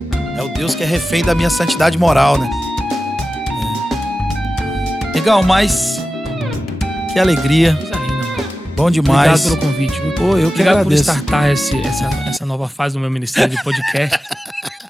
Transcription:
0.00 high conga
0.11 D2 D3 G#3 C4 F4 F5, kick, ride
0.27 D2
0.41 hi-hat pedal, ride
0.55 C2 D#5, kick, ride, low conga
0.68 snare, ride
0.84 muted upright bass stroke
0.95 G#1 D5, kick, snare, hi-hat pedal, ride, low conga
1.10 G#3 C4 D4 G#4, high conga
1.22 G1 G3 B3 D4 F4 B4, kick, ride
1.39 kick
1.51 D4, snare, hi-hat pedal, ride, high conga
1.66 G3 B3 D4 F4, snare, ride
1.79 F2, ride
2.07 B1, kick, hi-hat pedal, ride, low conga
2.23 snare, high conga
2.34 C2 A#3 D4 D#4 F4 A#5, kick, ride
2.44 G#5
2.51 C2 A#5
2.62 muted upright bass stroke, hi-hat pedal, ride
2.77 G2 G#5, kick, ride, low conga
2.90 snare, ride
3.19 C2 G4, kick, snare, hi-hat pedal, ride, low conga
3.23 G5
3.33 A#3 D4 D#4 G4, ride
3.46 C3 A#3 D4 D#4 F4, kick, ride
3.50 A#5
3.62 kick
3.75 D#4, snare, hi-hat pedal, ride, high conga
3.91 C2 G3 A#3 D4 D#4 G#5, snare
4.02 ride
4.20 G#1
4.30 kick, hi-hat pedal, ride, low conga
4.36 G5
4.45 high conga
4.57 G1 A#3 C#4 F4 A4, kick, ride
4.62 G5
4.75 G1
4.86 hi-hat pedal, ride
5.01 F1 F5, kick, ride, low conga
5.14 C#5, snare, ride
5.29 muted upright bass stroke
5.41 G1 F4, kick, hi-hat pedal, ride, low conga
5.45 A#4 E5
5.57 A#3 C#4 F4 G4, high conga
5.70 C2 A#3 D4 E4 G4, kick, snare
5.97 E4 A#4, hi-hat pedal, high tom, high conga
6.13 A#3 D4 E4 G4
6.25 A#2, mid tom
6.41 mid tom, high conga
6.52 E2, floor tom, hi-hat pedal, low conga
6.68 floor tom, low conga
6.81 F2 G#3 A#3 D#4 G4 G5, kick, ride
6.96 F2
7.08 muted upright bass stroke, hi-hat pedal, ride
7.24 C2 F5, kick, ride, low conga
7.36 snare, ride
7.65 F2 D#4 G4 D#5, kick, hi-hat pedal, ride
7.80 G#3 A#3 D#4 G4, ride, high conga
7.93 F3 G#3 A#3 D#4 F4 C5, kick, ride
8.09 kick
8.21 D#4 G#4, snare, hi-hat pedal, ride, high conga
8.36 F2 G#3 A#3 D#4 G4, snare
8.50 ride
8.65 F2
8.77 kick, hi-hat pedal, ride, low conga
8.93 high conga
9.05 E2 G3 B3 D4 F#4 E5, kick, ride
9.21 E2
9.34 hi-hat pedal, ride
9.49 D2 D5, kick, ride, low conga
9.61 snare, ride
9.77 muted upright bass stroke
9.88 E2 C#5, kick, snare, hi-hat pedal, ride, low conga
10.04 G3 B3 D4 F#4, high conga
10.16 A1 G3 A#3 C#4 E4 A4, kick, ride
10.32 kick
10.44 snare, hi-hat pedal, ride, high conga
10.60 G3 A#3 C#4 E4, snare, ride
10.73 F#2, ride
11.00 A1, kick, hi-hat pedal, ride, low conga
11.16 snare, high conga
11.28 D2 F#3 A3 C#4 E4 C#5, kick, ride
11.43 D2
11.56 muted upright bass stroke, hi-hat pedal, ride
11.71 A1 A5, kick, ride, low conga
11.84 G#5, snare, ride
12.10 D2 E4 F#5, kick, snare, hi-hat pedal, ride, low conga
12.26 F#3 A3 C#4 F#4, ride, high conga

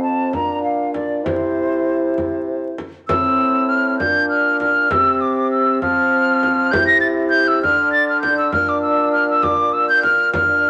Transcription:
Already playing: F2 C4
0.03 A5
0.33 A#2 D4 A#5, frame drum
0.63 F5
0.94 D5, frame drum
1.25 C3 E4 C5, frame drum
2.18 frame drum
2.78 frame drum
3.08 A2 C4 E6, frame drum
3.69 F6
3.99 A#2 D4 G6, frame drum
4.29 F6
4.60 F6, frame drum
4.91 C3 C4 E6, frame drum
5.21 D6
5.51 E6
5.82 F3 C4 F6, frame drum
6.43 frame drum
6.71 C3 E4 G6, frame drum
6.87 A#6
7.00 A6
7.30 G6
7.48 E6
7.62 D3 D4 F6, frame drum
7.92 A6
8.09 F6
8.21 G6, frame drum
8.38 E6
8.52 A#2 D4 F6, frame drum
8.69 D6
8.82 E6
9.13 F6
9.30 E6
9.43 D6, frame drum
9.73 E6
9.89 G6
10.03 F6, frame drum
10.33 D4 F6, frame drum

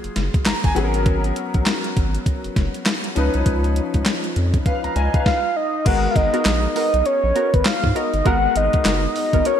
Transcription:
Already playing: F#3 A#3 F4 G#4
0.04 F#1, closed hi-hat
0.16 F#1, snare, closed hi-hat
0.34 kick, closed hi-hat
0.46 G#1 A#5, snare, clap, closed hi-hat
0.64 G#1 G#5, kick, closed hi-hat
0.75 G#1 F#3 B3 C#4 G#4 F#5, closed hi-hat
0.84 A#4
0.94 closed hi-hat
1.06 kick, closed hi-hat
1.24 closed hi-hat
1.36 closed hi-hat
1.54 A#1, kick, closed hi-hat
1.66 snare, clap, closed hi-hat
1.84 closed hi-hat
1.97 G#1, kick, closed hi-hat
2.15 closed hi-hat
2.26 kick, closed hi-hat
2.44 F#1, closed hi-hat
2.56 F#1, kick, snare, closed hi-hat
2.74 closed hi-hat
2.86 snare, clap, closed hi-hat
3.04 closed hi-hat
3.15 C#2 F3 C#4 D#4 B4, closed hi-hat
3.34 C2, closed hi-hat
3.46 C#2, kick, closed hi-hat
3.64 closed hi-hat
3.76 closed hi-hat
3.94 C#2, kick, closed hi-hat
4.06 snare, clap, closed hi-hat
4.24 closed hi-hat
4.36 F2, closed hi-hat
4.54 kick, closed hi-hat
4.66 B4 F5, kick, closed hi-hat
4.84 C#2 F5 A#5, closed hi-hat
4.96 C#2 D#5 G#5, closed hi-hat
5.14 B4 F5, kick, closed hi-hat
5.26 F5, kick, snare
5.56 D#5
5.85 G#1 G#3 B3 F#4 A#4 F#5, kick, closed hi-hat, crash
6.11 F5
6.16 G#1 D#5, kick, closed hi-hat
6.33 B3 F#4 A#4, closed hi-hat
6.45 A#1, snare, clap, closed hi-hat
6.76 B3 F#4 A#4 D#5, open hi-hat
6.94 B1, closed hi-hat
7.06 C#5, closed hi-hat
7.24 A#1
7.35 B3 F#4 A#4, closed hi-hat
7.54 G#1 B4, kick, closed hi-hat
7.65 F5, snare, clap, closed hi-hat
7.84 G#2, kick
7.95 B3 F#4 A#4 D#5, closed hi-hat
8.14 G1, closed hi-hat
8.24 G#1 G#3 B3 F#4 A#4 F#5, kick, closed hi-hat
8.56 G#1 D#5, closed hi-hat
8.73 kick, closed hi-hat
8.85 F#1 B3 F#4 A#4, snare, clap, closed hi-hat
9.16 D#5, open hi-hat
9.33 G#1 B3 F#4 A#4, kick, closed hi-hat
9.45 B3 F#4 A#4 C#5, closed hi-hat

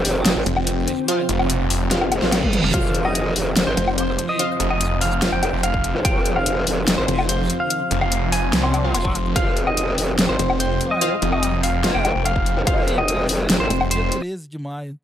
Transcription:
Already playing: F3 C4 F4 C5 G5
0.05 F1, open hi-hat
0.25 F1, snare, closed hi-hat
0.36 G#1
0.46 F1, closed hi-hat
0.57 low woodblock
0.67 closed hi-hat
0.88 closed hi-hat
1.08 F4 C5 F5, closed hi-hat
1.29 F1, closed hi-hat
1.39 low woodblock
1.50 closed hi-hat
1.70 open hi-hat
1.91 F1 F4 C5 F5, snare, closed hi-hat, reverse cymbal
2.01 high tom, low woodblock
2.12 closed hi-hat, low woodblock
2.22 G#1 F4 C5 F5, snare
2.32 snare, closed hi-hat, low woodblock
2.43 kick, mid tom
2.53 closed hi-hat, mid tom
2.64 F1, mid tom
2.74 F1 F4 C5 F5, kick, closed hi-hat
2.94 closed hi-hat
3.05 D#5, low woodblock
3.15 closed hi-hat
3.36 F1, open hi-hat
3.57 F1, snare, closed hi-hat
3.67 G#1 C5
3.77 F1, closed hi-hat
3.88 low woodblock
3.98 C5, closed hi-hat
4.19 closed hi-hat
4.29 D#5
4.39 F4 C5 F5, closed hi-hat
4.60 F1, closed hi-hat
4.70 D#5, low woodblock
4.81 closed hi-hat
5.01 F5, open hi-hat
5.22 F1 F4 C5 F5, snare, closed hi-hat
5.32 F1 G5, low woodblock
5.43 F1, closed hi-hat, low woodblock
5.53 F1
5.63 F5, closed hi-hat, low woodblock
5.74 kick
5.84 closed hi-hat
5.95 F1
6.05 F1 F4 C5 F5 G5, kick, closed hi-hat
6.25 closed hi-hat
6.36 F5, low woodblock
6.46 closed hi-hat
6.67 F1, open hi-hat
6.88 F1, snare, closed hi-hat
6.98 G#1 C5
7.08 F1, closed hi-hat
7.19 low woodblock
7.29 C5, closed hi-hat
7.50 closed hi-hat
7.60 F5
7.70 closed hi-hat
7.91 F1, closed hi-hat
8.01 F5, low woodblock
8.12 closed hi-hat
8.32 G#5, open hi-hat
8.53 C2, snare, closed hi-hat
8.63 C6, low woodblock
8.74 closed hi-hat, low woodblock
8.84 F4 C5 F5
8.94 F1 C6, closed hi-hat, low woodblock
9.05 kick
9.15 F1, closed hi-hat
9.36 F1 F4 C5 F5 G5, kick, closed hi-hat
9.57 closed hi-hat
9.67 D#5, low woodblock
9.77 closed hi-hat
9.98 F1, open hi-hat
10.19 F1, snare, closed hi-hat
10.29 G#1 C5
10.39 F1, closed hi-hat
10.50 low woodblock
10.60 C5, closed hi-hat
10.81 closed hi-hat
10.91 D#5
11.01 F4 C5 F5, closed hi-hat
11.22 F1, closed hi-hat
11.32 D#5, low woodblock
11.43 closed hi-hat
11.63 F5, open hi-hat
11.84 F1 F4 C5 F5, snare, closed hi-hat
11.95 F1 G5, low woodblock
12.05 F1, closed hi-hat, low woodblock
12.15 F1
12.25 F5, closed hi-hat, low woodblock
12.36 kick
12.46 closed hi-hat
12.57 F1
12.67 F1 F4 C5 F5, kick, closed hi-hat
12.88 closed hi-hat
12.98 D#5, low woodblock
13.08 closed hi-hat
13.29 F1, open hi-hat
13.50 F1, snare, closed hi-hat
13.60 G#1 C5
13.70 F1, closed hi-hat
13.81 low woodblock
13.91 C5, closed hi-hat
14.12 closed hi-hat

